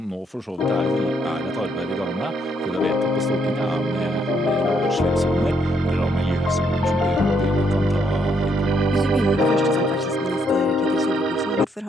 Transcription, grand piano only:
0.58 C3 D#4 G4
0.62 A#4 C5
2.77 C3 D#4 G4
2.81 G#4 A#4
2.90 C5
4.27 F4 D5
4.46 G4 D#5
4.64 G#4 F5
4.83 A#4 G5
4.97 D#4 F4
5.02 A4 C5
6.46 D#5 C6
6.83 C5 A5
7.01 A4 F5
7.17 G2 D4 F4
7.21 G4 G#4
7.30 B4
9.38 C3 C4 D#4 G4 A#4
10.47 C4 D#4 G4 C5
11.57 C3 C4 D#4 G4 G#4

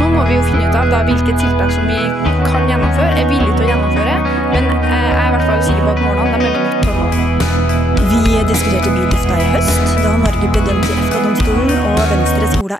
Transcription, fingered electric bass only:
Already playing: E1
0.54 E1
1.11 E1
2.25 D#2
2.83 D#2
3.40 D#2
4.54 D#2
5.11 D#2
5.69 D#2
6.83 E1
7.40 E1
9.11 E1
9.68 E1
11.40 D#2
11.97 D#2
12.54 D#2

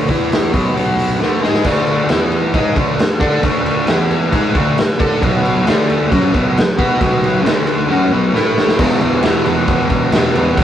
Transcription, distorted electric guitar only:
0.09 E3 B3 E4
0.53 B2 F#3 B3
0.75 B2 F#3 B3
1.19 D3 A3 D4
1.41 G#3 D#4 G#4
1.63 D3 A3 D4
2.10 E3 B3 E4
2.54 G#3 D#4 G#4
2.74 D3 A3 D4
3.20 D4 A4 D5
3.43 D3 A3 D4
3.88 E3 B3 E4
4.31 G#3 D#4 G#4
4.53 D3 A3 D4
4.99 D4 A4 D5
5.21 B2 F#3 B3
5.65 D3 A3 D4
6.10 F#3 C#4 F#4
6.34 B2 F#3 B3
6.78 B3 F#4 B4
7.01 B2 F#3 B3
7.44 D3 A3 D4
7.89 F#3 C#4 F#4
8.12 B2 F#3 B3
8.34 A3 E4 A4
8.77 E2 B2 E3
8.99 B2 E3
9.22 E2 B2 E3
9.45 B2 E3
10.12 E2 B2 E3
10.35 B2 E3
10.55 E2 B2 E3

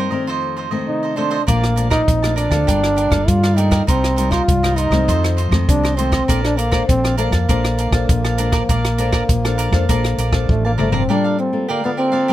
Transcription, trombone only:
Already playing: C4
0.87 D#4
1.16 D4
1.48 A#3
1.91 D#4
2.37 D4
3.28 F4
3.57 D#4
3.89 C4
4.31 F4
4.78 D#4
5.68 D4
5.97 C4
6.44 D4
6.57 A#3
6.89 C4
7.18 A#3
10.50 A3
10.66 A#3
10.79 A3
10.94 C4
11.11 D4
11.40 C4
11.70 A#3
11.85 B3
11.99 C4

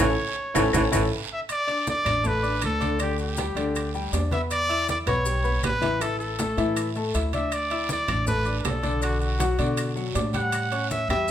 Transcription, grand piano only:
0.00 C#4 E4 A4
0.55 C#4 E4 A4
0.74 C#4 E4 A4
0.92 C#4 E4 A4
1.67 D4 D5 D6
2.04 D4 D5 D6
2.23 A3 A4 A5
2.43 D4 D5 D6
2.80 D3 D4 D5
2.99 D3 D4 D5
3.38 G3 G4 G5
3.56 D3 D4 D5
3.94 G3 G4 G5
4.13 D4 D5 D6
4.31 B3 B4 B5
4.69 E4 E5 E6
5.07 B3 B4 B5
5.25 G3 G4 G5
5.44 B3 B4 B5
5.81 E3 E4 E5
6.01 E3 E4 E5
6.39 A3 A4 A5
6.57 E3 E4 E5
6.96 A3 A4 A5
7.14 E4 E5 E6
7.34 D4 D5 D6
7.71 E4 E5 E6
8.08 D4 D5 D6
8.26 A3 A4 A5
8.45 D4 D5 D6
8.82 D3 D4 D5
9.01 D3 D4 D5
9.39 F#3 F#4 F#5
9.59 D3 D4 D5
9.95 F#3 F#4 F#5
10.15 D4 D5 D6
10.33 G3 G4 F#5
10.71 C#4 C#5 C#6
11.10 G3 G4 G5

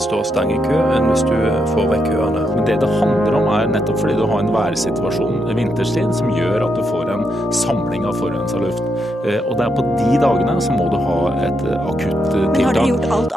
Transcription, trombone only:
0.30 C4
1.38 A#3
2.47 G#3
3.59 F3
3.67 G3
3.75 F3
3.84 G3
3.91 F3
3.99 G3
4.07 F3
4.15 G3
4.24 F3
4.31 G3
4.40 F3
4.73 A#2
9.51 A#3
10.70 G#3
11.84 G3
12.98 A#3

